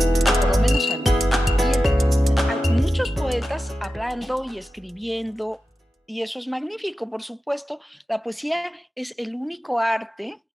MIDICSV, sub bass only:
0, 0, Header, 1, 2, 480
1, 0, Start_track
1, 0, Key_signature, 4, "major"
1, 0, Tempo, 526316
1, 1686, Time_signature, 4, 2, 24, 8
1, 8004, End_track
2, 0, Start_track
2, 0, Title_t, "Sub bass"
2, 0, Program_c, 0, 38
2, 0, Note_on_c, 0, 28, 97
2, 455, Note_off_c, 0, 28, 0
2, 482, Note_on_c, 0, 32, 87
2, 684, Note_off_c, 0, 32, 0
2, 967, Note_on_c, 0, 30, 108
2, 1655, Note_off_c, 0, 30, 0
2, 1682, Note_on_c, 0, 37, 103
2, 2258, Note_off_c, 0, 37, 0
2, 2402, Note_on_c, 0, 40, 96
2, 2738, Note_off_c, 0, 40, 0
2, 2775, Note_on_c, 0, 32, 77
2, 2884, Note_on_c, 0, 37, 94
2, 2898, Note_off_c, 0, 32, 0
2, 3603, Note_on_c, 0, 28, 96
2, 3617, Note_off_c, 0, 37, 0
2, 4293, Note_off_c, 0, 28, 0
2, 4329, Note_on_c, 0, 32, 91
2, 4528, Note_off_c, 0, 32, 0
2, 4567, Note_on_c, 0, 35, 86
2, 4798, Note_off_c, 0, 35, 0
2, 4804, Note_on_c, 0, 32, 101
2, 5379, Note_off_c, 0, 32, 0
2, 5420, Note_on_c, 0, 28, 97
2, 5506, Note_off_c, 0, 28, 0
2, 8004, End_track
0, 0, End_of_file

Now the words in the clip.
o por lo menos a mí. Y entonces hay muchos poetas hablando y escribiendo, y eso es magnífico, por supuesto. La poesía es el único arte